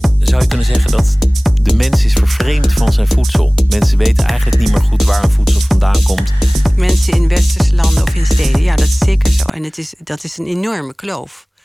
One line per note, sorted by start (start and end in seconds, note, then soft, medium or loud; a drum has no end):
0.04 kick loud
0.04 cabasa soft
0.28 0.46 C2 medium
0.28 closed hi-hat medium
0.41 kick medium
0.41 cabasa medium
0.51 finger snap loud
0.51 kick loud
0.51 cabasa soft
0.75 0.85 C2 medium
0.75 closed hi-hat medium
0.88 1.06 G1 medium
0.88 cabasa medium
0.99 kick loud
0.99 cabasa soft
1.22 1.41 C2 loud
1.22 closed hi-hat loud
1.36 cabasa medium
1.46 kick loud
1.46 cabasa soft
1.69 1.88 C2 medium
1.69 closed hi-hat medium
1.83 closed hi-hat soft
1.83 cabasa medium
1.93 kick loud
1.93 cabasa soft
2.17 2.35 C2 medium
2.17 closed hi-hat loud
2.30 cabasa medium
2.40 finger snap loud
2.40 kick loud
2.40 cabasa soft
2.64 2.74 C2 loud
2.64 closed hi-hat loud
2.77 2.94 G1 medium
2.77 cabasa medium
2.87 kick loud
2.87 cabasa soft
3.11 3.30 C2 medium
3.11 closed hi-hat medium
3.24 cabasa soft
3.35 kick loud
3.35 cabasa soft
3.58 3.77 C2 medium
3.58 closed hi-hat medium
3.72 closed hi-hat soft
3.72 cabasa medium
3.82 kick loud
3.82 cabasa soft
4.06 4.24 C2 medium
4.06 closed hi-hat loud
4.19 kick medium
4.19 closed hi-hat soft
4.19 cabasa soft
4.29 finger snap loud
4.29 kick loud
4.29 cabasa soft
4.53 4.63 C2 medium
4.53 closed hi-hat loud
4.66 4.83 G1 medium
4.66 cabasa medium
4.76 kick loud
4.76 cabasa soft
5.00 5.19 C2 loud
5.00 open hi-hat medium
5.13 cabasa medium
5.24 kick loud
5.24 cabasa soft
5.47 5.66 C2 medium
5.47 open hi-hat medium
5.61 closed hi-hat soft
5.61 cabasa medium
5.71 kick loud
5.71 cabasa soft
5.95 6.13 C2 medium
5.95 open hi-hat medium
6.08 cabasa medium
6.18 finger snap loud
6.18 kick loud
6.18 cabasa soft
6.42 6.52 C2 medium
6.42 open hi-hat medium
6.55 6.72 G1 medium
6.55 cabasa medium
6.65 kick loud
6.65 cabasa soft
6.89 7.08 C2 loud
6.89 open hi-hat medium
7.03 cabasa medium
7.13 kick loud
7.13 cabasa soft
7.36 7.55 C2 medium
7.36 open hi-hat medium
7.50 closed hi-hat soft
7.50 cabasa medium
7.60 kick loud
7.60 cabasa soft
7.84 8.02 C2 medium
7.84 open hi-hat medium
7.97 kick medium
7.97 cabasa medium
8.07 finger snap loud
8.07 kick loud
8.07 cabasa soft
8.31 8.41 C2 medium
8.31 open hi-hat medium
8.44 8.61 G1 medium
8.44 cabasa medium
8.54 kick loud
8.54 cabasa soft
8.78 8.97 C2 loud
8.78 open hi-hat medium
8.92 cabasa medium
9.02 kick loud
9.02 cabasa soft
9.25 9.44 C2 medium
9.25 open hi-hat medium
9.39 closed hi-hat soft
9.39 cabasa medium